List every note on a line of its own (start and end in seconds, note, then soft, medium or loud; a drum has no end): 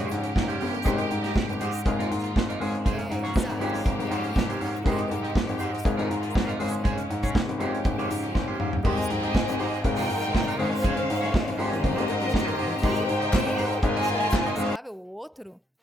0.00 1.82 C#3 medium
0.00 0.85 F3 medium
0.00 0.82 G#3 medium
0.00 0.83 C#4 medium
0.00 0.83 D#4 medium
0.00 0.83 F4 medium
0.00 0.83 G4 medium
0.00 1.84 G4 medium
0.00 0.84 C5 medium
0.00 0.84 C#5 medium
0.10 0.28 G#2 loud
0.10 muted clean electric guitar stroke soft
0.10 closed hi-hat medium
0.23 muted clean electric guitar stroke soft
0.23 closed hi-hat medium
0.36 0.53 G#2 medium
0.36 muted clean electric guitar stroke soft
0.36 kick loud
0.36 snare medium
0.48 0.59 C#4 medium
0.48 0.60 G4 medium
0.48 0.60 C5 medium
0.48 closed hi-hat soft
0.60 0.78 G1 medium
0.60 0.76 C#4 medium
0.60 0.73 G4 medium
0.60 0.73 C5 medium
0.60 open hi-hat medium
0.74 muted clean electric guitar stroke medium
0.74 closed hi-hat soft
0.84 1.03 G#1 loud
0.84 1.83 G#3 medium
0.84 1.85 G#3 medium
0.84 1.04 D#4 medium
0.84 1.83 D#4 medium
0.84 0.98 G4 medium
0.84 1.84 G4 medium
0.84 1.84 A#4 medium
0.84 0.97 C5 medium
0.84 1.84 C5 medium
0.84 kick loud
0.84 closed hi-hat medium
0.98 muted clean electric guitar stroke soft
0.98 closed hi-hat medium
1.10 1.28 G#2 medium
1.10 muted clean electric guitar stroke soft
1.10 closed hi-hat medium
1.23 1.33 D#4 soft
1.23 1.33 G4 soft
1.23 1.35 D#5 medium
1.23 snare soft
1.23 closed hi-hat soft
1.34 1.45 G#1 medium
1.34 muted clean electric guitar stroke soft
1.34 kick loud
1.34 snare loud
1.48 1.57 G#1 medium
1.48 muted clean electric guitar stroke soft
1.48 closed hi-hat soft
1.60 1.78 G#2 medium
1.60 1.80 D#4 medium
1.60 1.73 G4 medium
1.60 1.72 C5 medium
1.60 closed hi-hat medium
1.74 muted clean electric guitar stroke soft
1.74 closed hi-hat soft
1.85 1.95 G#1 medium
1.85 2.60 D#3 medium
1.85 2.58 G#3 medium
1.85 2.60 A#3 medium
1.85 2.60 F4 medium
1.85 2.59 G#4 medium
1.85 2.61 A#4 medium
1.85 2.60 C#5 medium
1.85 2.61 D#5 medium
1.85 2.61 F5 medium
1.85 muted clean electric guitar stroke soft
1.85 kick loud
1.85 closed hi-hat medium
1.99 2.07 G#1 medium
1.99 2.09 D#4 medium
1.99 2.10 F4 medium
1.99 2.10 A#4 medium
1.99 closed hi-hat soft
2.11 2.28 G#2 medium
2.11 muted clean electric guitar stroke soft
2.11 closed hi-hat medium
2.24 muted clean electric guitar stroke soft
2.24 closed hi-hat soft
2.36 2.53 G#1 medium
2.36 muted clean electric guitar stroke soft
2.36 kick loud
2.36 snare medium
2.49 2.60 D#4 medium
2.49 2.61 F4 medium
2.49 2.61 A#4 medium
2.49 closed hi-hat soft
2.60 2.95 G#1 medium
2.60 3.60 C#3 medium
2.60 3.58 G#3 medium
2.60 3.59 G#3 medium
2.60 4.83 A#3 medium
2.60 2.76 C#4 medium
2.60 3.59 G#4 medium
2.60 2.73 G#4 medium
2.60 3.59 C5 medium
2.60 2.73 C5 medium
2.60 3.59 C#5 medium
2.60 3.60 F5 medium
2.60 open hi-hat medium
2.74 muted clean electric guitar stroke soft
2.74 closed hi-hat soft
2.85 3.04 C#4 medium
2.85 2.98 G#4 medium
2.85 2.97 C5 medium
2.85 kick loud
2.85 closed hi-hat medium
2.98 muted clean electric guitar stroke medium
2.98 closed hi-hat medium
3.10 3.28 G#2 loud
3.10 muted clean electric guitar stroke soft
3.10 closed hi-hat medium
3.23 3.34 C#4 soft
3.23 3.35 G#4 medium
3.23 3.35 C#5 medium
3.23 snare soft
3.23 closed hi-hat soft
3.35 3.45 G#1 medium
3.35 muted clean electric guitar stroke soft
3.35 kick loud
3.35 snare loud
3.49 3.57 G#1 medium
3.49 muted clean electric guitar stroke soft
3.49 closed hi-hat soft
3.59 3.78 G#1 loud
3.59 5.83 C3 medium
3.59 4.84 F3 medium
3.59 4.82 G#3 medium
3.59 3.80 C#4 medium
3.59 4.82 D#4 medium
3.59 4.83 F4 medium
3.59 4.84 G4 medium
3.59 4.83 G4 medium
3.59 3.74 G4 medium
3.59 4.83 C5 medium
3.59 3.73 C5 medium
3.59 4.84 C#5 medium
3.59 closed hi-hat medium
3.74 muted clean electric guitar stroke soft
3.74 closed hi-hat soft
3.86 3.95 G#1 medium
3.86 kick loud
3.86 closed hi-hat medium
3.99 4.07 G#1 medium
3.99 muted clean electric guitar stroke soft
3.99 closed hi-hat soft
4.10 4.28 G#2 medium
4.10 4.30 C#4 medium
4.10 4.24 G4 medium
4.10 4.23 C5 medium
4.10 closed hi-hat medium
4.24 muted clean electric guitar stroke soft
4.24 closed hi-hat soft
4.36 4.53 G#1 loud
4.36 muted clean electric guitar stroke soft
4.36 kick loud
4.36 snare medium
4.49 4.59 C#4 medium
4.49 4.60 G4 medium
4.49 4.60 C5 medium
4.49 closed hi-hat medium
4.61 4.78 G#2 medium
4.61 4.76 C#4 medium
4.61 4.74 G4 medium
4.61 4.73 C5 medium
4.61 open hi-hat medium
4.74 muted clean electric guitar stroke soft
4.74 closed hi-hat soft
4.84 5.03 G#1 medium
4.84 5.83 G#3 medium
4.84 5.84 G#3 medium
4.84 5.83 D#4 medium
4.84 5.05 D#4 medium
4.84 5.84 G4 medium
4.84 5.83 G4 medium
4.84 4.99 G4 medium
4.84 5.84 A#4 medium
4.84 4.93 B4 medium
4.84 4.98 C5 medium
4.84 kick loud
4.84 closed hi-hat medium
4.93 5.87 C5 medium
4.99 muted clean electric guitar stroke soft
4.99 closed hi-hat medium
5.10 5.28 G#2 medium
5.10 muted clean electric guitar stroke medium
5.10 closed hi-hat medium
5.23 5.33 D#4 soft
5.23 5.33 G4 medium
5.23 5.35 D#5 medium
5.23 closed hi-hat soft
5.35 5.45 G#1 medium
5.35 muted clean electric guitar stroke soft
5.35 kick loud
5.35 snare loud
5.47 5.57 G#1 loud
5.47 muted clean electric guitar stroke soft
5.47 closed hi-hat soft
5.59 5.78 G#2 loud
5.59 5.79 D#4 medium
5.59 5.72 G4 medium
5.59 5.71 C5 medium
5.59 closed hi-hat medium
5.72 muted clean electric guitar stroke soft
5.72 closed hi-hat soft
5.84 5.94 G#1 loud
5.84 6.59 D#3 medium
5.84 6.58 G#3 medium
5.84 6.59 A#3 medium
5.84 6.59 F4 medium
5.84 6.58 G#4 medium
5.84 6.60 A#4 medium
5.84 6.60 C#5 medium
5.84 6.60 D#5 medium
5.84 6.60 F5 medium
5.84 muted clean electric guitar stroke soft
5.84 kick loud
5.84 closed hi-hat medium
5.97 6.07 G#1 loud
5.97 6.08 D#4 medium
5.97 6.09 F4 medium
5.97 6.09 A#4 medium
5.97 closed hi-hat soft
6.09 6.27 G#2 loud
6.09 muted clean electric guitar stroke soft
6.09 closed hi-hat medium
6.23 muted clean electric guitar stroke soft
6.23 closed hi-hat medium
6.34 6.52 G#1 loud
6.34 muted clean electric guitar stroke soft
6.34 kick loud
6.34 snare medium
6.47 6.59 D#4 medium
6.47 6.59 F4 medium
6.47 6.60 A#4 medium
6.47 closed hi-hat soft
6.59 6.94 G#1 medium
6.59 8.83 C#3 medium
6.59 7.57 G#3 medium
6.59 7.59 G#3 medium
6.59 6.75 C#4 medium
6.59 7.59 C#4 medium
6.59 7.58 G#4 medium
6.59 6.72 G#4 medium
6.59 7.58 C5 medium
6.59 6.71 C5 medium
6.59 7.58 C#5 medium
6.59 7.59 F5 medium
6.59 open hi-hat medium
6.73 muted clean electric guitar stroke soft
6.73 closed hi-hat soft
6.84 7.04 C#4 medium
6.84 6.97 G#4 medium
6.84 6.96 C5 loud
6.84 kick loud
6.84 closed hi-hat medium
6.98 muted clean electric guitar stroke medium
6.98 closed hi-hat medium
7.10 7.27 G#2 medium
7.10 muted clean electric guitar stroke soft
7.10 closed hi-hat medium
7.23 7.34 C#4 soft
7.23 7.34 G#4 medium
7.23 7.36 C#5 medium
7.23 kick medium
7.23 closed hi-hat soft
7.35 7.44 G#1 loud
7.35 muted clean electric guitar stroke soft
7.35 kick loud
7.35 snare loud
7.48 7.57 G#1 medium
7.48 muted clean electric guitar stroke soft
7.48 closed hi-hat soft
7.58 7.77 G#1 medium
7.58 8.84 F3 medium
7.58 8.81 G#3 medium
7.58 7.79 C#4 medium
7.58 8.84 C#4 medium
7.58 8.82 D#4 medium
7.58 8.82 F4 medium
7.58 8.82 G4 medium
7.58 7.73 G4 medium
7.58 8.84 G4 medium
7.58 8.33 C5 medium
7.58 7.72 C5 medium
7.58 8.34 C#5 medium
7.58 closed hi-hat medium
7.73 muted clean electric guitar stroke soft
7.73 closed hi-hat soft
7.85 7.94 G#1 medium
7.85 muted clean electric guitar stroke soft
7.85 kick loud
7.85 closed hi-hat medium
7.98 8.06 G#1 loud
7.98 8.09 C#4 medium
7.98 8.09 G4 medium
7.98 8.10 C5 medium
7.98 closed hi-hat soft
8.10 8.27 G#2 medium
8.10 muted clean electric guitar stroke soft
8.10 closed hi-hat medium
8.23 muted clean electric guitar stroke soft
8.23 closed hi-hat soft
8.34 8.52 G#1 medium
8.34 8.58 C5 medium
8.34 muted clean electric guitar stroke soft
8.34 kick medium
8.34 snare soft
8.48 8.58 C#4 medium
8.48 8.59 G4 medium
8.48 8.60 C5 medium
8.60 8.77 G#2 medium
8.60 8.75 C#4 medium
8.60 8.73 G4 medium
8.60 8.72 C5 medium
8.60 9.07 F5 medium
8.60 mid tom medium
8.73 muted clean electric guitar stroke soft
8.73 floor tom medium
8.83 9.02 G#1 medium
8.83 9.84 C3 medium
8.83 9.82 G#3 medium
8.83 9.84 G#3 medium
8.83 9.83 C4 medium
8.83 9.82 D#4 medium
8.83 9.04 D#4 medium
8.83 9.83 G4 medium
8.83 8.98 G4 medium
8.83 9.83 G#4 medium
8.83 9.83 A#4 medium
8.83 8.97 C5 medium
8.83 9.83 C5 medium
8.83 9.83 D#5 medium
8.83 9.84 G5 medium
8.83 kick loud
8.83 crash medium
8.97 muted clean electric guitar stroke soft
8.97 closed hi-hat medium
9.10 9.27 G#2 medium
9.10 muted clean electric guitar stroke soft
9.10 closed hi-hat medium
9.23 9.33 D#4 soft
9.23 9.34 G4 medium
9.23 9.35 D#5 medium
9.23 closed hi-hat soft
9.35 9.44 G#1 medium
9.35 muted clean electric guitar stroke soft
9.35 kick loud
9.35 snare loud
9.47 9.57 G#1 loud
9.47 muted clean electric guitar stroke soft
9.47 closed hi-hat soft
9.59 9.77 G#2 medium
9.59 9.78 D#4 medium
9.59 9.72 G4 medium
9.59 9.72 C5 medium
9.59 open hi-hat medium
9.73 muted clean electric guitar stroke soft
9.73 closed hi-hat soft
9.84 9.94 G#1 medium
9.84 10.59 D#3 medium
9.84 10.57 G#3 medium
9.84 10.58 A#3 medium
9.84 10.58 D#4 medium
9.84 10.59 F4 medium
9.84 10.58 G#4 medium
9.84 10.59 A#4 medium
9.84 10.58 A#4 medium
9.84 10.59 C#5 medium
9.84 10.59 D#5 medium
9.84 10.60 F5 medium
9.84 10.58 G5 medium
9.84 muted clean electric guitar stroke soft
9.84 kick medium
9.84 closed hi-hat medium
9.97 10.06 G#1 medium
9.97 10.07 D#4 medium
9.97 10.08 F4 medium
9.97 10.08 A#4 medium
9.97 closed hi-hat soft
10.09 10.27 G#2 medium
10.09 muted clean electric guitar stroke soft
10.09 closed hi-hat medium
10.22 muted clean electric guitar stroke soft
10.22 closed hi-hat soft
10.34 10.52 G#1 medium
10.34 muted clean electric guitar stroke soft
10.34 kick medium
10.34 snare medium
10.47 10.58 D#4 medium
10.47 10.58 F4 medium
10.47 10.59 A#4 medium
10.47 closed hi-hat soft
10.58 10.94 G#1 medium
10.58 11.58 C#3 medium
10.58 11.56 G#3 medium
10.58 11.58 G#3 medium
10.58 10.74 C#4 medium
10.58 11.57 C#4 medium
10.58 11.58 C#4 medium
10.58 10.71 G#4 medium
10.58 11.57 G#4 medium
10.58 11.57 C5 medium
10.58 10.70 C5 medium
10.58 11.57 C5 medium
10.58 11.58 C#5 medium
10.58 11.57 F5 medium
10.58 11.58 F5 medium
10.58 open hi-hat medium
10.71 muted clean electric guitar stroke soft
10.71 closed hi-hat soft
10.83 11.02 C#4 medium
10.83 10.96 G#4 medium
10.83 10.96 C5 medium
10.83 kick loud
10.83 closed hi-hat medium
10.97 muted clean electric guitar stroke soft
10.97 closed hi-hat medium
11.08 11.27 G#2 loud
11.08 muted clean electric guitar stroke soft
11.08 closed hi-hat medium
11.21 11.32 C#4 soft
11.21 11.32 G#4 soft
11.21 11.33 C#5 medium
11.21 snare soft
11.21 closed hi-hat soft
11.33 11.43 G#1 medium
11.33 muted clean electric guitar stroke soft
11.33 kick loud
11.33 snare loud
11.46 11.56 G#1 medium
11.46 muted clean electric guitar stroke medium
11.46 closed hi-hat soft
11.57 11.76 G#1 loud
11.57 12.83 C#3 medium
11.57 12.80 G#3 medium
11.57 12.81 C4 medium
11.57 11.77 C#4 medium
11.57 12.82 C#4 medium
11.57 12.81 D#4 medium
11.57 12.81 F4 medium
11.57 12.83 F4 medium
11.57 11.71 G4 medium
11.57 13.81 G4 medium
11.57 12.81 G4 medium
11.57 12.81 A#4 medium
11.57 11.70 C5 loud
11.57 12.82 C5 medium
11.57 12.81 D#5 medium
11.57 open hi-hat medium
11.71 muted clean electric guitar stroke soft
11.71 closed hi-hat soft
11.83 11.93 G#1 medium
11.83 muted clean electric guitar stroke soft
11.83 kick medium
11.83 closed hi-hat medium
11.96 12.06 G#1 medium
11.96 12.07 C#4 medium
11.96 12.07 G4 medium
11.96 12.07 C5 medium
11.96 closed hi-hat medium
12.10 12.26 G#2 loud
12.10 closed hi-hat medium
12.21 muted clean electric guitar stroke soft
12.21 closed hi-hat medium
12.33 12.51 G#1 loud
12.33 muted clean electric guitar stroke soft
12.33 kick medium
12.33 snare medium
12.46 12.57 C#4 medium
12.46 12.57 G4 medium
12.46 12.57 C5 medium
12.46 closed hi-hat soft
12.58 12.76 G#2 medium
12.58 12.73 C#4 medium
12.58 12.71 G4 medium
12.58 12.70 C5 medium
12.58 open hi-hat medium
12.71 muted clean electric guitar stroke soft
12.71 closed hi-hat soft
12.82 13.01 G#1 medium
12.82 13.82 C3 medium
12.82 13.80 G#3 medium
12.82 13.82 G#3 medium
12.82 13.81 D#4 medium
12.82 13.02 D#4 medium
12.82 13.81 D#4 medium
12.82 12.96 G4 medium
12.82 13.81 G4 medium
12.82 13.81 A#4 medium
12.82 12.95 C5 medium
12.82 13.81 C5 medium
12.82 13.82 C5 medium
12.82 13.81 G5 medium
12.82 kick loud
12.82 closed hi-hat medium
12.96 muted clean electric guitar stroke soft
12.96 closed hi-hat soft
13.08 13.26 G#2 medium
13.08 muted clean electric guitar stroke soft
13.08 closed hi-hat medium
13.20 13.31 D#4 soft
13.20 13.32 G4 medium
13.20 13.33 D#5 medium
13.20 closed hi-hat soft
13.33 13.42 G#1 loud
13.33 muted clean electric guitar stroke soft
13.33 kick loud
13.33 snare loud
13.33 clap loud
13.46 13.54 G#1 loud
13.46 muted clean electric guitar stroke medium
13.46 closed hi-hat soft
13.57 13.75 G#2 loud
13.57 13.77 D#4 medium
13.57 13.70 G4 medium
13.57 13.70 C5 medium
13.57 open hi-hat medium
13.71 muted clean electric guitar stroke soft
13.71 closed hi-hat soft
13.82 13.92 G#1 loud
13.82 14.57 D#3 medium
13.82 14.55 G#3 medium
13.82 14.56 A#3 medium
13.82 14.56 F4 medium
13.82 14.57 F4 medium
13.82 14.56 G#4 medium
13.82 14.58 A#4 medium
13.82 14.57 C#5 medium
13.82 14.56 D#5 medium
13.82 14.58 D#5 medium
13.82 14.58 F5 medium
13.82 14.56 G#5 medium
13.82 muted clean electric guitar stroke soft
13.82 kick loud
13.82 closed hi-hat medium
13.96 14.05 G#1 medium
13.96 14.06 F4 medium
13.96 14.07 A#4 medium
13.96 14.07 D#5 medium
13.96 closed hi-hat soft
14.09 14.26 G#2 medium
14.09 closed hi-hat medium
14.20 muted clean electric guitar stroke soft
14.20 closed hi-hat medium
14.33 14.50 G#1 loud
14.33 muted clean electric guitar stroke soft
14.33 kick loud
14.33 snare loud
14.33 clap medium
14.46 14.58 F4 medium
14.46 14.59 A#4 medium
14.46 14.65 D#5 medium
14.46 closed hi-hat soft
14.56 14.76 G#1 medium
14.56 14.76 C#3 medium
14.56 14.76 G#3 medium
14.56 14.76 A#3 medium
14.56 14.73 C#4 medium
14.56 14.76 C#4 medium
14.56 14.76 G#4 medium
14.56 14.70 G#4 medium
14.56 14.76 C5 medium
14.56 14.69 C5 medium
14.56 14.76 C#5 medium
14.56 14.76 F5 medium
14.56 open hi-hat medium
14.70 muted clean electric guitar stroke soft
14.70 closed hi-hat soft